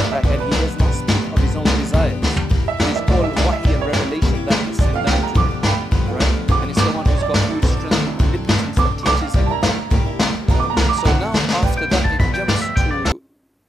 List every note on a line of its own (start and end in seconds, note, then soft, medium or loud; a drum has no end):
0.00 0.10 D5 loud
0.08 0.23 F3 soft
0.08 0.23 B3 medium
0.08 0.23 D4 medium
0.08 0.23 G4 medium
0.08 0.24 E5 medium
0.08 muted upright bass stroke medium
0.23 0.33 G1 medium
0.23 0.38 G2 medium
0.23 0.38 D3 medium
0.23 0.38 F3 medium
0.23 0.43 F3 medium
0.23 0.43 A3 soft
0.23 0.38 B3 medium
0.23 0.43 B3 medium
0.23 0.38 D4 medium
0.23 0.37 G4 medium
0.23 0.39 D5 medium
0.23 kick loud
0.23 open hi-hat medium
0.38 0.47 B1 loud
0.38 0.50 F3 medium
0.38 0.51 B3 medium
0.38 0.51 D4 soft
0.38 0.52 G4 medium
0.38 1.22 B4 loud
0.51 0.61 C2 loud
0.51 0.66 F3 medium
0.51 0.66 B3 medium
0.51 0.65 D4 medium
0.51 0.64 G4 medium
0.51 snare loud
0.51 open hi-hat soft
0.65 0.78 F3 soft
0.65 0.78 B3 soft
0.65 0.79 D4 medium
0.65 0.79 G4 medium
0.65 muted upright bass stroke medium
0.78 0.89 E2 loud
0.78 0.94 G2 loud
0.78 0.94 D3 medium
0.78 0.94 F3 loud
0.78 0.93 B3 loud
0.78 0.93 D4 loud
0.78 0.91 G4 loud
0.78 kick loud
0.78 open hi-hat medium
0.93 1.06 F3 medium
0.93 1.07 B3 medium
0.93 1.08 D4 medium
0.93 1.08 G4 medium
0.93 muted upright bass stroke medium
1.07 1.18 G2 loud
1.07 1.22 F3 medium
1.07 1.22 B3 medium
1.07 1.22 D4 medium
1.07 1.21 G4 medium
1.07 snare loud
1.22 1.36 F3 medium
1.22 1.37 B3 medium
1.22 1.37 D4 medium
1.22 1.37 G4 medium
1.22 muted upright bass stroke medium
1.36 1.46 G1 loud
1.36 1.51 G2 loud
1.36 1.51 D3 loud
1.36 1.92 F3 medium
1.36 1.51 F3 medium
1.36 1.93 A3 medium
1.36 1.93 B3 medium
1.36 1.51 B3 loud
1.36 1.51 D4 medium
1.36 1.49 G4 loud
1.36 kick loud
1.36 open hi-hat medium
1.50 1.60 B1 medium
1.50 1.64 F3 medium
1.50 1.65 B3 medium
1.50 1.66 D4 medium
1.50 1.65 G4 medium
1.65 1.74 C2 loud
1.65 1.80 F3 medium
1.65 1.80 B3 medium
1.65 1.79 D4 medium
1.65 1.78 G4 medium
1.65 snare loud
1.65 open hi-hat medium
1.80 1.93 F3 medium
1.80 1.93 B3 medium
1.80 1.93 D4 medium
1.80 1.94 G4 medium
1.93 2.03 E2 medium
1.93 2.08 G2 medium
1.93 2.08 D3 loud
1.93 2.07 F3 medium
1.93 2.08 F3 loud
1.93 2.07 A3 soft
1.93 2.08 B3 loud
1.93 2.07 B3 medium
1.93 2.08 D4 loud
1.93 2.07 G4 loud
1.93 kick loud
1.93 open hi-hat medium
2.08 2.21 F3 medium
2.08 2.22 B3 medium
2.08 2.23 D4 medium
2.08 2.22 G4 medium
2.08 muted upright bass stroke medium
2.22 2.32 D2 loud
2.22 2.37 F3 medium
2.22 2.36 B3 medium
2.22 2.35 D4 medium
2.22 2.34 G4 medium
2.22 snare medium
2.35 2.49 F3 medium
2.35 2.50 B3 medium
2.35 2.50 D4 medium
2.35 2.50 G4 medium
2.35 floor tom medium
2.49 2.60 C2 loud
2.49 2.64 C3 medium
2.49 2.65 G3 loud
2.49 2.65 A#3 medium
2.49 2.64 E4 medium
2.49 2.63 G4 medium
2.49 kick loud
2.49 open hi-hat medium
2.64 2.74 E2 medium
2.64 2.77 A#3 soft
2.64 2.78 E4 medium
2.64 2.79 G4 medium
2.68 2.80 E5 loud
2.77 2.89 F2 loud
2.77 2.93 G3 medium
2.77 2.93 A#3 medium
2.77 2.92 E4 medium
2.77 2.91 G4 medium
2.77 snare loud
2.81 2.94 D5 medium
2.92 3.34 E3 medium
2.92 3.34 A#3 medium
2.92 3.06 A#3 soft
2.92 3.34 D4 medium
2.92 3.07 E4 medium
2.92 3.07 G4 medium
2.92 3.09 E5 medium
2.92 muted upright bass stroke medium
3.07 3.17 A2 loud
3.07 3.22 C3 medium
3.07 3.22 G3 medium
3.07 3.21 A#3 medium
3.07 3.20 E4 medium
3.07 3.19 G4 medium
3.07 3.23 D5 loud
3.07 kick loud
3.07 open hi-hat medium
3.19 3.33 A#3 medium
3.19 3.35 E4 medium
3.19 3.35 G4 medium
3.19 3.21 D#5 medium
3.19 muted upright bass stroke medium
3.24 3.37 E5 loud
3.33 3.46 C2 loud
3.33 3.49 G3 medium
3.33 3.50 A#3 medium
3.33 3.49 E4 medium
3.33 3.48 G4 medium
3.33 snare loud
3.33 open hi-hat medium
3.38 3.51 D5 medium
3.49 3.63 A#3 soft
3.49 3.63 E4 medium
3.49 3.64 G4 medium
3.49 3.65 E5 medium
3.63 3.74 C#2 loud
3.63 3.78 C#3 medium
3.63 3.78 G3 medium
3.63 3.79 A#3 medium
3.63 3.78 E4 medium
3.63 3.77 G4 medium
3.63 3.80 D5 medium
3.63 kick loud
3.63 open hi-hat medium
3.78 3.89 E2 medium
3.78 4.74 G3 medium
3.78 4.75 A#3 medium
3.78 3.92 A#3 soft
3.78 3.93 E4 soft
3.78 4.75 E4 medium
3.78 3.93 G4 medium
3.78 4.63 C#5 loud
3.92 4.03 F#2 loud
3.92 4.07 G3 medium
3.92 4.08 A#3 medium
3.92 4.07 E4 medium
3.92 4.06 G4 medium
3.92 snare loud
3.92 open hi-hat soft
4.07 4.21 A#3 soft
4.07 4.21 E4 medium
4.07 4.21 G4 medium
4.07 muted upright bass stroke medium
4.22 4.31 A#2 loud
4.22 4.36 C#3 loud
4.22 4.36 G3 loud
4.22 4.36 A#3 medium
4.22 4.35 E4 loud
4.22 4.34 G4 loud
4.22 kick loud
4.22 open hi-hat soft
4.35 4.48 A#3 medium
4.35 4.49 E4 medium
4.35 4.49 G4 medium
4.35 muted upright bass stroke medium
4.48 4.60 C#3 loud
4.48 4.63 G3 medium
4.48 4.64 A#3 medium
4.48 4.64 E4 medium
4.48 4.62 G4 medium
4.48 snare loud
4.48 open hi-hat medium
4.64 4.79 A#3 soft
4.64 4.79 E4 medium
4.64 4.78 G4 medium
4.64 muted upright bass stroke medium
4.78 4.88 G1 loud
4.78 4.93 G2 medium
4.78 4.93 D3 medium
4.78 4.93 F3 medium
4.78 4.93 B3 medium
4.78 4.93 D4 medium
4.78 4.92 G4 medium
4.78 4.93 D5 loud
4.78 kick loud
4.78 open hi-hat medium
4.93 5.02 B1 loud
4.93 5.06 F3 medium
4.93 6.03 A3 medium
4.93 6.03 B3 soft
4.93 5.06 B3 medium
4.93 5.07 D4 medium
4.93 6.03 F4 medium
4.93 5.07 G4 medium
4.93 5.08 F5 loud
5.07 5.16 C2 loud
5.07 5.21 F3 medium
5.07 5.22 B3 medium
5.07 5.21 D4 medium
5.07 5.19 G4 medium
5.07 5.22 G5 loud
5.07 snare loud
5.07 open hi-hat medium
5.21 5.34 F3 soft
5.21 5.34 B3 soft
5.21 5.35 D4 medium
5.21 5.35 G4 medium
5.21 5.36 A#5 loud
5.21 muted upright bass stroke medium
5.35 5.45 E2 loud
5.35 5.49 G2 medium
5.35 5.50 D3 loud
5.35 5.50 F3 loud
5.35 5.50 B3 medium
5.35 5.48 D4 loud
5.35 5.47 G4 medium
5.35 5.64 D6 loud
5.35 kick loud
5.35 open hi-hat medium
5.49 5.62 F3 soft
5.49 5.62 B3 medium
5.49 5.64 D4 medium
5.49 5.63 G4 medium
5.49 muted upright bass stroke medium
5.63 5.73 G2 loud
5.63 5.78 F3 medium
5.63 5.78 B3 medium
5.63 5.77 D4 medium
5.63 5.77 G4 medium
5.63 6.18 G5 medium
5.63 6.21 B5 loud
5.63 snare loud
5.63 open hi-hat medium
5.78 5.91 F3 soft
5.78 5.91 B3 soft
5.78 5.92 D4 medium
5.78 5.92 G4 medium
5.91 6.01 G1 loud
5.91 6.06 G2 medium
5.91 6.06 D3 medium
5.91 6.06 F3 medium
5.91 6.07 B3 medium
5.91 6.06 D4 medium
5.91 6.05 G4 medium
5.91 kick loud
5.91 open hi-hat medium
6.06 6.15 B1 medium
6.06 6.18 F3 medium
6.06 6.48 A3 medium
6.06 6.48 B3 medium
6.06 6.20 B3 medium
6.06 6.20 D4 medium
6.06 6.48 F4 medium
6.06 6.21 G4 medium
6.20 6.30 C2 loud
6.20 6.35 F3 medium
6.20 6.35 B3 medium
6.20 6.34 D4 medium
6.20 6.33 G4 medium
6.20 snare loud
6.20 open hi-hat medium
6.34 6.47 F3 soft
6.34 6.48 B3 medium
6.34 6.48 D4 medium
6.34 6.49 G4 medium
6.34 muted upright bass stroke medium
6.48 6.58 E2 loud
6.48 6.63 G2 medium
6.48 6.63 D3 medium
6.48 6.63 F3 loud
6.48 6.62 A3 medium
6.48 6.63 B3 loud
6.48 6.62 B3 soft
6.48 6.62 D4 medium
6.48 6.62 F4 medium
6.48 6.61 G4 loud
6.48 6.64 D6 loud
6.48 kick loud
6.48 open hi-hat medium
6.62 6.75 F3 medium
6.62 6.76 B3 medium
6.62 6.77 D4 medium
6.62 6.77 G4 medium
6.62 muted upright bass stroke medium
6.76 6.87 G2 loud
6.76 6.91 F3 medium
6.76 6.92 B3 medium
6.76 6.91 D4 medium
6.76 6.90 G4 medium
6.76 6.78 C#6 medium
6.76 snare loud
6.81 6.93 D6 medium
6.91 7.05 F3 soft
6.91 7.06 B3 soft
6.91 7.05 D4 medium
6.91 7.06 G4 medium
6.91 7.07 G5 medium
6.91 muted upright bass stroke medium
7.05 7.15 D2 loud
7.05 7.20 D3 medium
7.05 7.20 F#3 medium
7.05 7.21 C4 medium
7.05 7.20 D4 medium
7.05 7.19 A4 loud
7.05 7.21 D5 loud
7.05 kick loud
7.05 open hi-hat medium
7.18 7.30 F#2 medium
7.18 7.34 D4 soft
7.18 7.35 A4 medium
7.18 7.20 C#5 medium
7.22 7.33 C4 soft
7.22 8.04 D5 loud
7.33 7.44 G2 loud
7.33 7.48 F#3 medium
7.33 7.49 C4 medium
7.33 7.48 D4 medium
7.33 7.46 A4 medium
7.33 snare loud
7.33 open hi-hat medium
7.48 7.89 F#3 medium
7.48 7.90 C4 medium
7.48 7.61 C4 soft
7.48 7.62 D4 medium
7.48 7.90 E4 medium
7.48 7.62 A4 medium
7.48 muted upright bass stroke medium
7.62 7.72 B2 loud
7.62 7.77 D3 loud
7.62 7.77 F#3 loud
7.62 7.77 C4 loud
7.62 7.77 D4 loud
7.62 7.76 A4 loud
7.62 kick loud
7.62 open hi-hat medium
7.77 7.91 C4 medium
7.77 7.92 D4 medium
7.77 7.91 A4 medium
7.77 muted upright bass stroke medium
7.91 8.01 D3 loud
7.91 8.06 F#3 medium
7.91 8.06 C4 medium
7.91 8.05 D4 medium
7.91 8.04 A4 medium
7.91 snare loud
8.05 8.18 F#3 soft
8.05 8.18 C4 soft
8.05 8.19 C4 soft
8.05 8.19 D4 medium
8.05 8.19 E4 medium
8.05 8.19 A4 medium
8.05 muted upright bass stroke medium
8.19 8.29 D2 loud
8.19 8.34 D3 loud
8.19 8.60 F#3 medium
8.19 8.34 F#3 medium
8.19 8.61 C4 medium
8.19 8.35 C4 medium
8.19 8.34 D4 loud
8.19 8.61 E4 medium
8.19 8.33 A4 loud
8.19 kick loud
8.19 open hi-hat medium
8.33 8.43 F#2 loud
8.33 8.48 C4 medium
8.33 8.48 D4 medium
8.33 8.48 A4 medium
8.47 8.58 G2 loud
8.47 8.62 F#3 medium
8.47 8.63 C4 medium
8.47 8.61 D4 medium
8.47 8.60 A4 medium
8.47 snare loud
8.47 open hi-hat medium
8.61 8.76 C4 soft
8.61 8.77 D4 medium
8.61 8.76 A4 medium
8.61 muted upright bass stroke medium
8.76 8.86 B2 loud
8.76 8.91 D3 loud
8.76 8.91 F#3 medium
8.76 8.91 C4 medium
8.76 8.90 D4 loud
8.76 8.89 A4 loud
8.76 8.92 D6 loud
8.76 kick loud
8.76 open hi-hat medium
8.90 9.04 C4 soft
8.90 9.05 D4 medium
8.90 9.05 A4 medium
8.90 muted upright bass stroke medium
9.03 9.15 B1 loud
9.03 9.19 F#3 medium
9.03 9.20 C4 medium
9.03 9.20 D4 medium
9.03 9.18 A4 medium
9.03 9.05 C#6 medium
9.03 snare loud
9.03 open hi-hat medium
9.08 9.20 D6 loud
9.19 9.34 C4 soft
9.19 9.34 D4 medium
9.19 9.34 A4 medium
9.19 9.34 F5 medium
9.19 muted upright bass stroke medium
9.33 9.43 C2 loud
9.33 9.48 C3 medium
9.33 9.48 G3 medium
9.33 9.48 A#3 medium
9.33 9.48 E4 medium
9.33 9.47 G4 medium
9.33 9.49 D5 medium
9.33 kick loud
9.33 open hi-hat medium
9.46 9.57 E2 medium
9.46 9.89 A#3 medium
9.46 9.62 A#3 soft
9.46 9.89 D4 medium
9.46 9.62 E4 medium
9.46 9.90 E4 medium
9.46 9.62 G4 medium
9.46 9.48 A5 medium
9.51 10.33 A#5 loud
9.62 9.72 F2 loud
9.62 9.76 G3 medium
9.62 9.77 A#3 medium
9.62 9.76 E4 medium
9.62 9.75 G4 medium
9.62 snare loud
9.62 open hi-hat medium
9.76 9.90 A#3 soft
9.76 9.91 E4 medium
9.76 9.91 G4 medium
9.76 muted upright bass stroke medium
9.90 10.00 A2 loud
9.90 10.05 C3 medium
9.90 10.05 G3 loud
9.90 10.06 A#3 loud
9.90 10.05 E4 loud
9.90 10.04 G4 loud
9.90 kick loud
9.90 open hi-hat medium
10.05 10.18 A#3 medium
10.05 10.19 A#3 medium
10.05 10.18 D4 soft
10.05 10.20 E4 medium
10.05 10.19 E4 medium
10.05 10.19 G4 medium
10.05 muted upright bass stroke medium
10.19 10.29 C3 loud
10.19 10.34 G3 medium
10.19 10.34 A#3 medium
10.19 10.35 E4 medium
10.19 10.33 G4 medium
10.19 snare loud
10.19 open hi-hat medium
10.34 10.50 A#3 medium
10.34 10.49 E4 medium
10.34 10.48 G4 medium
10.34 muted upright bass stroke medium
10.48 10.58 G1 loud
10.48 10.63 G2 loud
10.48 10.63 D3 medium
10.48 10.63 F3 medium
10.48 10.67 A3 medium
10.48 10.67 B3 medium
10.48 10.62 B3 medium
10.48 10.62 D4 medium
10.48 10.68 F4 medium
10.48 10.61 G4 medium
10.48 10.58 A#5 medium
10.48 kick loud
10.48 open hi-hat medium
10.60 10.72 B1 loud
10.60 10.76 B3 medium
10.60 10.77 D4 soft
10.60 10.77 G4 medium
10.60 10.68 D6 medium
10.65 10.75 F3 medium
10.70 10.77 A#5 loud
10.76 10.85 C2 loud
10.76 10.91 F3 medium
10.76 10.91 B3 medium
10.76 10.90 D4 medium
10.76 10.89 G4 medium
10.76 10.87 A#5 loud
10.76 snare loud
10.76 open hi-hat medium
10.89 11.04 F3 soft
10.89 11.05 B3 medium
10.89 11.04 D4 medium
10.89 11.05 G4 medium
10.89 10.97 D6 loud
10.98 11.06 A#5 loud
11.05 11.15 D2 loud
11.05 11.19 D3 medium
11.05 11.19 F#3 medium
11.05 11.24 F#3 medium
11.05 11.24 C4 medium
11.05 11.19 C4 medium
11.05 11.19 D4 medium
11.05 11.24 E4 medium
11.05 11.17 A4 loud
11.05 11.34 F#5 loud
11.05 kick loud
11.05 snare medium
11.18 11.32 C4 soft
11.18 11.33 D4 medium
11.18 11.33 A4 medium
11.32 11.43 D3 loud
11.32 11.47 F#3 medium
11.32 11.48 C4 medium
11.32 11.47 D4 medium
11.32 11.46 A4 medium
11.32 snare medium
11.47 11.62 C4 medium
11.47 11.62 D4 medium
11.47 11.62 A4 medium
11.47 muted upright bass stroke medium
11.47 snare loud
11.62 11.72 G1 medium
11.62 11.76 G2 medium
11.62 11.76 D3 medium
11.62 11.77 F3 medium
11.62 11.76 B3 loud
11.62 11.75 F4 loud
11.62 11.74 G4 loud
11.62 11.70 B4 loud
11.62 11.71 D5 loud
11.62 11.71 G5 loud
11.62 kick loud
11.62 closed hi-hat medium
11.76 11.86 B1 medium
11.76 11.89 F3 soft
11.76 11.90 B3 medium
11.76 11.91 F4 medium
11.76 11.90 G4 medium
11.76 11.85 B4 medium
11.76 11.85 D5 medium
11.76 12.05 G5 medium
11.76 11.86 G5 medium
11.90 12.00 C2 loud
11.90 12.05 F3 medium
11.90 12.04 B3 medium
11.90 12.03 F4 medium
11.90 12.03 G4 medium
11.90 11.99 B4 medium
11.90 11.99 D5 medium
11.90 11.99 E5 medium
11.90 snare loud
11.90 closed hi-hat medium
12.03 12.19 F3 soft
12.03 12.19 B3 soft
12.03 12.19 F4 soft
12.03 12.19 G4 soft
12.03 12.13 B4 medium
12.03 12.13 D5 medium
12.03 12.18 A5 medium
12.03 12.14 A5 medium
12.03 kick medium
12.18 12.29 E2 medium
12.18 12.34 G2 medium
12.18 12.34 D3 medium
12.18 12.34 F3 medium
12.18 12.34 B3 loud
12.18 12.34 F4 medium
12.18 12.33 G4 medium
12.18 12.27 B4 medium
12.18 12.28 D5 medium
12.18 12.28 E5 medium
12.18 12.33 B5 medium
12.18 kick loud
12.18 closed hi-hat medium
12.32 12.49 F4 medium
12.32 12.48 G4 medium
12.32 12.41 B4 medium
12.32 12.42 D5 medium
12.32 12.42 G5 medium
12.32 12.47 G5 medium
12.32 muted upright bass stroke medium
12.32 closed hi-hat medium
12.36 12.47 F3 soft
12.36 12.49 B3 soft
12.46 12.57 G2 loud
12.46 12.62 F3 medium
12.46 12.55 B4 medium
12.46 12.56 D5 medium
12.46 12.61 D5 medium
12.46 12.56 G5 medium
12.46 snare loud
12.46 closed hi-hat medium
12.50 12.62 B3 medium
12.50 12.61 F4 medium
12.50 12.61 G4 medium
12.60 12.77 B3 soft
12.60 12.77 F4 soft
12.60 12.76 G4 soft
12.60 12.70 B4 medium
12.60 12.70 D5 medium
12.60 12.76 E5 medium
12.60 12.71 G5 medium
12.64 12.76 F3 soft
12.75 12.86 G1 loud
12.75 12.91 G2 medium
12.75 12.91 D3 medium
12.75 12.91 F3 medium
12.75 12.91 B3 medium
12.75 12.90 F4 medium
12.75 12.90 G4 medium
12.75 12.84 B4 medium
12.75 12.85 D5 medium
12.75 12.90 G5 medium
12.75 12.85 G5 loud
12.75 kick loud
12.75 closed hi-hat medium
12.90 13.00 B1 medium
12.90 13.04 F3 soft
12.90 13.05 B3 soft
12.90 13.05 F4 medium
12.90 13.05 G4 soft
12.90 12.99 B4 medium
12.90 12.99 D5 medium
12.90 13.05 D5 medium
12.90 13.00 F5 medium
13.04 13.12 C2 loud
13.04 13.12 F3 medium
13.04 13.12 B3 medium
13.04 13.12 F4 medium
13.04 13.12 G4 medium
13.04 13.12 A4 medium
13.04 13.12 B4 medium
13.04 13.12 D5 medium
13.04 13.12 G5 medium
13.04 snare loud
13.04 closed hi-hat medium